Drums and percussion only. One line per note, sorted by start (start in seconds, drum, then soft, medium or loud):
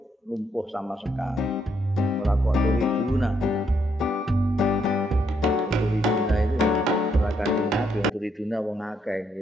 5.11 davul low medium
5.29 davul high soft
5.44 davul high soft
5.59 davul high soft
5.73 davul high medium
6.04 davul high medium
6.17 davul high soft
6.30 davul low medium
6.61 davul high medium
6.75 davul high soft
6.87 davul high medium
7.14 davul low medium
7.31 davul high soft
7.46 davul high soft
7.58 davul high soft
7.72 davul high medium
7.90 davul high soft
8.05 davul high medium